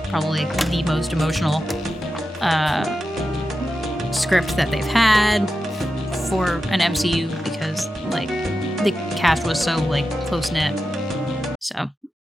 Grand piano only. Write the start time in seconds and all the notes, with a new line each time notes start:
0.12 A#3 D4 D#4
0.53 A#3 D4 D#4
0.70 A#3 D4 D#4
0.86 A#3 D4 F4
0.94 A#3 D4 D#4
1.19 A#3 D4 D#4
1.59 A#3 D4 F4
2.01 A#3 D4 D#4
2.76 G3 G#3 D#4
3.17 G3 G#3 D#4
3.33 G3 G#3 D#4
3.50 D#3 A#3 D4
3.58 D#3 A#3 C4
3.83 D#3 A#3 D4
4.23 D#3 A#3 F4
4.65 D#3 A#3 D4
5.39 D#3 A#3 D#4
5.80 D#3 A#3 C4
5.97 D#3 A#3 F4
6.13 D#3 A#3 D4
6.21 D#3 A#3 F4
6.46 D#3 A#3 D4
6.87 D#3 A#3 D4
7.28 D#3 A#3 D4
8.03 F#3 A#3 C4
8.44 F#3 A#3 C4
8.61 F#3 A#3 C4
8.77 F3 A#3 B3
8.85 F3 A#3 D4
9.10 F3 A#3 B3
9.52 F3 A#3 B3
9.93 F3 A#3 D4
10.68 D#3 A#3 D4
11.10 D#3 A#3 D4
11.26 D#3 A#3 C4
11.42 D#3 A#3 D4
11.51 D#3 A#3